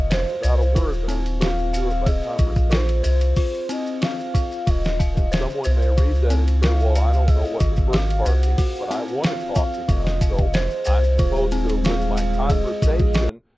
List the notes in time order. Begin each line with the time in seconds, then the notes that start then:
Already playing: F1 F4 D#5 F5
0.10 C5, snare, ride, maracas
0.29 maracas
0.43 C2 C5, ride, maracas
0.62 maracas
0.75 D#1 F4, kick, ride, maracas
0.93 maracas
1.08 C4, ride, maracas
1.26 ride, maracas
1.41 F4 F5, snare, ride, maracas
1.59 maracas
1.73 F5, ride, maracas
1.91 maracas
2.06 G#4 D#5, kick, ride, maracas
2.23 maracas
2.39 A#1 F4, kick, ride, maracas
2.56 kick, maracas
2.71 F4 C5, snare, ride, maracas
2.89 ride, maracas
3.04 C2 C5, ride, maracas
3.20 ride, maracas
3.36 F4 C5, kick, open hi-hat, maracas
3.54 maracas
3.69 C4 D#5, ride, maracas
3.86 maracas
4.01 F4 F5, snare, ride, maracas
4.20 maracas
4.34 F4, kick, ride, maracas
4.52 maracas
4.67 D#1 F4 D#5, kick, ride, maracas
4.84 snare, maracas
4.99 F5, kick, ride, maracas
5.17 kick, maracas
5.32 C5, snare, ride, maracas
5.50 maracas
5.64 C2 C5, ride, maracas
5.82 maracas
5.97 C#2 F4, kick, ride, maracas
6.15 maracas
6.30 C4, ride, maracas
6.48 ride, maracas
6.62 F4 F5, snare, ride, maracas
6.80 maracas
6.95 F5, ride, maracas
7.13 maracas
7.28 G#4 D#5, kick, ride, maracas
7.45 maracas
7.60 G#1 F4, kick, ride, maracas
7.76 kick, maracas
7.93 F#4 F5, snare, ride, maracas
8.10 ride, maracas
8.25 C2 C5 F#5, ride, maracas
8.43 ride, maracas
8.58 F#4, kick, open hi-hat, maracas
8.76 maracas
8.91 C4, ride, maracas
9.08 maracas
9.23 F4 F5, snare, ride, maracas
9.40 maracas
9.55 F4, kick, ride, maracas
9.73 maracas
9.88 F1 F4 G#4 D#5, kick, ride, maracas
10.06 snare, maracas
10.21 F5, kick, ride, maracas
10.38 kick, maracas
10.54 C5, snare, ride, maracas
10.70 maracas
10.85 C2 C5, ride, maracas
11.04 maracas
11.18 D#1 F4, kick, ride, maracas
11.36 maracas
11.51 C4, ride, maracas
11.69 ride, maracas
11.84 F4 F5, snare, ride, maracas
12.01 maracas
12.17 F5, ride, maracas
12.34 maracas
12.49 G#4 D#5, kick, ride, maracas
12.67 maracas
12.82 A#1 F4 D#5, kick, ride, maracas
12.99 kick, maracas
13.14 F4, snare, ride, maracas